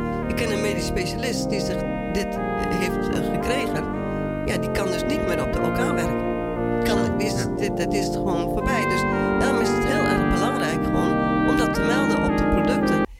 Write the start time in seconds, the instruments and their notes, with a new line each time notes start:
Already playing: tuba D#2, trombone A#2, french horn section G3, euphonium A#3, cornet F4
0.22 trombone A#2, french horn section G3, euphonium C4, cornet D#4
0.79 euphonium A#3
1.31 tuba C2, trombone D#3, euphonium C4, cornet D#4
1.85 euphonium A#3
2.36 tuba A#1, trombone D3, cornet G#4
2.89 cornet G4
3.15 cornet D#4
3.41 tuba G1, cornet F4
3.67 cornet D4
3.94 cornet D#4
4.46 tuba F1, trombone C3, euphonium A3, french horn section A3, cornet D#4
5.01 trombone A#2, euphonium G3
5.53 tuba A#1, euphonium F3, french horn section A#3, cornet F4
6.05 cornet D#4
6.56 trombone A#2, euphonium A#3, french horn section A#3, cornet D4
7.07 trombone C3, euphonium G3
7.58 trombone D3, euphonium F3, french horn section G3
8.60 tuba G1, trombone D3, euphonium G3, french horn section A#3, cornet C5
9.13 cornet A#4
9.64 cornet G#4
10.17 cornet G4
10.68 tuba C2, trombone D#3, euphonium D#4, cornet G4
11.75 tuba F2, french horn section G#3, euphonium D4, cornet A#4
12.29 cornet G#4
12.81 euphonium C4, cornet G4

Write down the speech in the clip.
Ik ken een medisch specialist die zich dit heeft eh, gekregen. Ja, die kan dus niet meer op de OK werken. Die kan, is, dit, is gewoon voorbij. Dus daarom is het heel erg belangrijk gewoon om dat te melden op de producten.